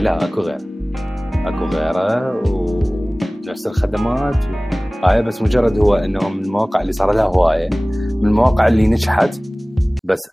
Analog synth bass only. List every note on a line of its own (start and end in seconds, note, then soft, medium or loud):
0.00 0.16 G#1 loud
0.79 1.29 G1 medium
1.35 1.88 G#1 medium
2.45 3.16 G#1 loud
3.77 4.28 G1 medium
4.35 4.88 G#1 loud
5.45 6.16 F#1 loud
6.79 7.29 F1 medium
7.35 7.68 F#1 medium
7.71 8.41 A#1 loud
8.45 9.16 D#2 loud
9.78 9.99 C#2 loud